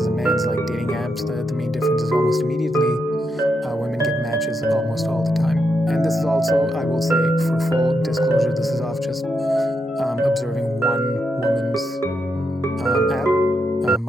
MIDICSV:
0, 0, Header, 1, 3, 480
1, 0, Start_track
1, 0, Key_signature, 4, "minor"
1, 0, Tempo, 622407
1, 679, Time_signature, 3, 2, 24, 8
1, 4050, Tempo, 607903
1, 6450, Tempo, 631579
1, 8370, Tempo, 610998
1, 10840, End_track
2, 0, Start_track
2, 0, Title_t, "Toy piano"
2, 0, Program_c, 0, 8
2, 0, Note_on_c, 0, 69, 71
2, 196, Note_on_c, 0, 71, 82
2, 220, Note_off_c, 0, 69, 0
2, 421, Note_off_c, 0, 71, 0
2, 443, Note_on_c, 0, 68, 69
2, 662, Note_off_c, 0, 68, 0
2, 683, Note_on_c, 0, 68, 73
2, 1403, Note_on_c, 0, 69, 70
2, 1418, Note_off_c, 0, 68, 0
2, 1510, Note_off_c, 0, 69, 0
2, 1631, Note_on_c, 0, 66, 70
2, 1972, Note_off_c, 0, 66, 0
2, 2120, Note_on_c, 0, 69, 74
2, 2577, Note_off_c, 0, 69, 0
2, 2614, Note_on_c, 0, 73, 82
2, 3086, Note_on_c, 0, 74, 88
2, 3107, Note_off_c, 0, 73, 0
2, 3331, Note_off_c, 0, 74, 0
2, 3340, Note_on_c, 0, 74, 78
2, 3573, Note_on_c, 0, 73, 77
2, 3582, Note_off_c, 0, 74, 0
2, 4744, Note_off_c, 0, 73, 0
2, 5022, Note_on_c, 0, 73, 89
2, 5512, Note_on_c, 0, 71, 80
2, 5514, Note_off_c, 0, 73, 0
2, 5951, Note_off_c, 0, 71, 0
2, 5999, Note_on_c, 0, 72, 83
2, 6346, Note_off_c, 0, 72, 0
2, 6355, Note_on_c, 0, 72, 76
2, 6464, Note_off_c, 0, 72, 0
2, 6464, Note_on_c, 0, 73, 77
2, 7379, Note_off_c, 0, 73, 0
2, 7887, Note_on_c, 0, 73, 73
2, 8337, Note_off_c, 0, 73, 0
2, 8372, Note_on_c, 0, 71, 73
2, 8849, Note_on_c, 0, 73, 76
2, 8870, Note_off_c, 0, 71, 0
2, 9074, Note_off_c, 0, 73, 0
2, 9097, Note_on_c, 0, 68, 71
2, 9204, Note_off_c, 0, 68, 0
2, 9319, Note_on_c, 0, 68, 74
2, 9790, Note_off_c, 0, 68, 0
2, 9799, Note_on_c, 0, 68, 76
2, 9970, Note_on_c, 0, 71, 61
2, 9999, Note_off_c, 0, 68, 0
2, 10039, Note_off_c, 0, 71, 0
2, 10043, Note_on_c, 0, 69, 70
2, 10272, Note_off_c, 0, 69, 0
2, 10286, Note_on_c, 0, 66, 77
2, 10623, Note_off_c, 0, 66, 0
2, 10773, Note_on_c, 0, 71, 84
2, 10840, Note_off_c, 0, 71, 0
2, 10840, End_track
3, 0, Start_track
3, 0, Title_t, "Harp"
3, 0, Program_c, 1, 46
3, 0, Note_on_c, 1, 42, 58
3, 0, Note_on_c, 1, 51, 47
3, 0, Note_on_c, 1, 54, 43
3, 0, Note_on_c, 1, 57, 44
3, 0, Note_on_c, 1, 61, 48
3, 188, Note_on_c, 1, 63, 52
3, 661, Note_on_c, 1, 44, 59
3, 707, Note_off_c, 1, 57, 0
3, 717, Note_off_c, 1, 42, 0
3, 717, Note_off_c, 1, 51, 0
3, 717, Note_off_c, 1, 54, 0
3, 809, Note_off_c, 1, 61, 0
3, 915, Note_on_c, 1, 51, 45
3, 1146, Note_on_c, 1, 60, 44
3, 1381, Note_off_c, 1, 63, 0
3, 1384, Note_on_c, 1, 63, 45
3, 1628, Note_off_c, 1, 60, 0
3, 1631, Note_on_c, 1, 60, 47
3, 2123, Note_on_c, 1, 50, 52
3, 2160, Note_off_c, 1, 44, 0
3, 2160, Note_off_c, 1, 51, 0
3, 2170, Note_off_c, 1, 63, 0
3, 2367, Note_on_c, 1, 57, 41
3, 2596, Note_on_c, 1, 66, 43
3, 2848, Note_off_c, 1, 57, 0
3, 2851, Note_on_c, 1, 57, 43
3, 3066, Note_off_c, 1, 50, 0
3, 3075, Note_on_c, 1, 50, 50
3, 3558, Note_on_c, 1, 45, 54
3, 3608, Note_off_c, 1, 50, 0
3, 3815, Note_on_c, 1, 52, 45
3, 3944, Note_off_c, 1, 60, 0
3, 4051, Note_off_c, 1, 57, 0
3, 4054, Note_on_c, 1, 57, 43
3, 4297, Note_on_c, 1, 80, 57
3, 4302, Note_on_c, 1, 61, 46
3, 4485, Note_off_c, 1, 66, 0
3, 4537, Note_on_c, 1, 78, 65
3, 4541, Note_on_c, 1, 64, 50
3, 4783, Note_on_c, 1, 76, 59
3, 5041, Note_on_c, 1, 44, 59
3, 5054, Note_off_c, 1, 45, 0
3, 5054, Note_off_c, 1, 52, 0
3, 5089, Note_off_c, 1, 57, 0
3, 5277, Note_on_c, 1, 52, 46
3, 5482, Note_off_c, 1, 80, 0
3, 5521, Note_on_c, 1, 56, 47
3, 5748, Note_off_c, 1, 64, 0
3, 5751, Note_on_c, 1, 64, 47
3, 5807, Note_off_c, 1, 78, 0
3, 5976, Note_off_c, 1, 44, 0
3, 5986, Note_on_c, 1, 44, 60
3, 6014, Note_off_c, 1, 52, 0
3, 6014, Note_off_c, 1, 56, 0
3, 6144, Note_off_c, 1, 76, 0
3, 6226, Note_on_c, 1, 51, 48
3, 6274, Note_off_c, 1, 64, 0
3, 6461, Note_on_c, 1, 49, 58
3, 6487, Note_off_c, 1, 44, 0
3, 6487, Note_off_c, 1, 51, 0
3, 6584, Note_off_c, 1, 61, 0
3, 6697, Note_on_c, 1, 56, 44
3, 6931, Note_on_c, 1, 61, 45
3, 7167, Note_on_c, 1, 64, 46
3, 7169, Note_on_c, 1, 80, 54
3, 7289, Note_on_c, 1, 76, 54
3, 7408, Note_on_c, 1, 68, 46
3, 7413, Note_on_c, 1, 78, 56
3, 7655, Note_off_c, 1, 76, 0
3, 7658, Note_on_c, 1, 76, 52
3, 7892, Note_off_c, 1, 49, 0
3, 7901, Note_on_c, 1, 49, 57
3, 7927, Note_off_c, 1, 56, 0
3, 8141, Note_on_c, 1, 56, 44
3, 8309, Note_off_c, 1, 80, 0
3, 8380, Note_off_c, 1, 61, 0
3, 8384, Note_on_c, 1, 61, 46
3, 8624, Note_off_c, 1, 64, 0
3, 8627, Note_on_c, 1, 64, 44
3, 8644, Note_off_c, 1, 78, 0
3, 8858, Note_off_c, 1, 61, 0
3, 8862, Note_on_c, 1, 61, 51
3, 8988, Note_off_c, 1, 76, 0
3, 9162, Note_off_c, 1, 68, 0
3, 9330, Note_on_c, 1, 42, 56
3, 9372, Note_off_c, 1, 49, 0
3, 9372, Note_off_c, 1, 56, 0
3, 9569, Note_on_c, 1, 49, 47
3, 9816, Note_on_c, 1, 57, 46
3, 10047, Note_off_c, 1, 61, 0
3, 10051, Note_on_c, 1, 61, 48
3, 10288, Note_off_c, 1, 57, 0
3, 10291, Note_on_c, 1, 57, 53
3, 10679, Note_off_c, 1, 64, 0
3, 10762, Note_off_c, 1, 42, 0
3, 10772, Note_on_c, 1, 42, 61
3, 10809, Note_off_c, 1, 49, 0
3, 10840, Note_off_c, 1, 42, 0
3, 10840, Note_off_c, 1, 57, 0
3, 10840, Note_off_c, 1, 61, 0
3, 10840, End_track
0, 0, End_of_file